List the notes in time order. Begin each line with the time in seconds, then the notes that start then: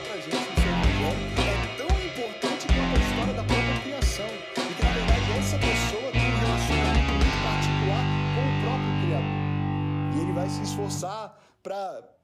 0.04 crash
0.31 snare, crash
0.57 F1 F2, kick, crash
0.83 G1 G2, kick, crash
1.10 G1 G2, crash
1.36 A#1 A#2, snare, crash
1.63 crash
1.89 kick, crash
2.16 crash
2.42 snare, crash
2.69 F1 F2, kick, crash
2.95 G1 G2, kick, crash
3.22 G1 G2, crash
3.49 A#1 A#2, snare, crash
3.76 crash
4.02 kick, crash
4.28 crash
4.55 snare, crash
4.82 F1 F2, kick, crash
5.08 G1 G2, kick, crash
5.35 G1 G2, crash
5.61 A#1 A#2, snare, crash
5.89 crash
6.14 A#1 A#2, snare
6.44 snare
6.68 D2 D3, snare
6.83 snare
6.95 C#2 C#3, kick
7.08 floor tom
7.20 G1 G2 D3, kick, crash
7.24 G3